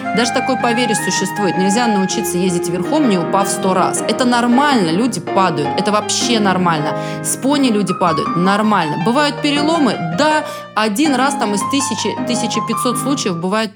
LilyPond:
<<
  \new Staff \with { instrumentName = "Flute" } { \time 4/4 \key ees \major \tempo 4 = 161 f''8 g''4 aes''4 bes''4 aes''8~ | aes''2. r4 | r1 | r1 |
r1 | r1 | r1 | r1 |
r1 | }
  \new Staff \with { instrumentName = "Grand piano" } { \time 4/4 \key ees \major <c c' c''>8 <ees ees' aes'>4 <c c' c''>4 <ees ees' aes'>8 <ees ees' aes'>4 | <d d' d''>8 <f f' aes'>4 <f f' aes'>4 <f f' aes'>4 <ees ees' ees''>8 | <ees' g' bes' ees''>4 <g' d'' ees'' g''>4 <f' f''>8 <ees' g' bes' ees''>4. | <d' aes' bes' d''>4. r8 <f' bes' d'' f''>4 <aes' d'' f'' aes''>4 |
<g' g''>8 <f' f''>4. <ees' aes' c'' ees''>4. r8 | r4 ees'''8 des'''8 d'''8 c'''8 bes''8 a''8 | g''8 bes'8 d''8 f''8 g''8 f''8 ees''8 d''8~ | d''4 r8 g''8 aes''8 bes''8 c'''8 a''8 |
bes''8 ees''8 aes''8 c'''8 d'''2 | }
  \new Staff \with { instrumentName = "Grand piano" } { \clef bass \time 4/4 \key ees \major r1 | r1 | r8 <f g bes>2 <f g d'>8 r4 | r8 <d aes c'>8 r2 <d aes c'>8 r8 |
r8 <ees aes c'>2.~ <ees aes c'>8 | <d aes c'>8 r4. <d aes c'>8 r4. | r4. <f g d'>8 r2 | r4. <d aes c'>4. r4 |
r8 <ees aes c'>8 r4. <ees aes c'>8 r4 | }
  \new Staff \with { instrumentName = "Upright bass" } { \clef bass \time 4/4 \key ees \major aes,4. ees,4. bes,,4~ | bes,,4. f,4 f,8 ees,4~ | ees,4. bes,,4. bes,,4~ | bes,,4. bes,4. aes,4~ |
aes,4. ees,4. bes,,4~ | bes,,4. f,4 f,8 ees,4~ | ees,4. bes,,4. bes,,4~ | bes,,4. d,4 bes,,8 aes,,4~ |
aes,,4. ees,4. bes,,4 | }
>>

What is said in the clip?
даже такой поверье существует. Нельзя научиться ездить верхом, не упав сто раз. Это нормально, люди падают. Это вообще нормально. С пони люди падают. Нормально. Бывают переломы? Да, один раз там из тысячи, 1500 случаев бывают